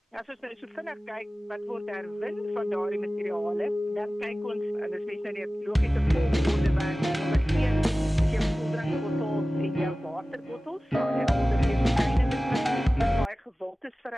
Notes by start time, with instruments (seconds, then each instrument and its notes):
0.25 analog synth pad G#4
5.75 detuned saw bass C#2, kick, ride
6.07 clean electric guitar D#3, kick, ride
6.12 clean electric guitar F3
6.17 clean electric guitar C#4
6.33 snare
6.45 snare, ride
6.66 kick
6.80 ride
6.99 clean electric guitar D#3 F3, snare
7.04 clean electric guitar F4
7.13 clean electric guitar D#3 F3, ride
7.18 clean electric guitar C#4
7.35 kick
7.45 clean electric guitar D#3, ride
7.49 detuned saw bass G#1, clean electric guitar F3
7.55 clean electric guitar D#4
7.83 snare, open hi-hat
8.18 kick, ride
8.40 snare
8.83 clean electric guitar D#3
8.88 clean electric guitar F3
8.93 clean electric guitar C#4
9.75 clean electric guitar D#3 F3
9.80 clean electric guitar C#4
10.92 clean electric guitar C#3 A#3, felt piano D#5
10.97 clean electric guitar C4
11.28 detuned saw bass A#1, felt piano F5, kick, ride
11.59 clean electric guitar C#3, kick
11.63 clean electric guitar A#3, ride
11.68 clean electric guitar C4
11.85 snare
11.96 felt piano G#5, snare, ride
12.17 kick
12.31 ride
12.51 clean electric guitar C#3 A#3, snare
12.55 clean electric guitar D#4
12.65 clean electric guitar C#3 A#3, felt piano F#5, ride
12.70 clean electric guitar C4
12.87 kick
12.97 detuned saw bass F1, clean electric guitar C#3, felt piano F5, ride
13.02 clean electric guitar A#3
13.07 clean electric guitar C#4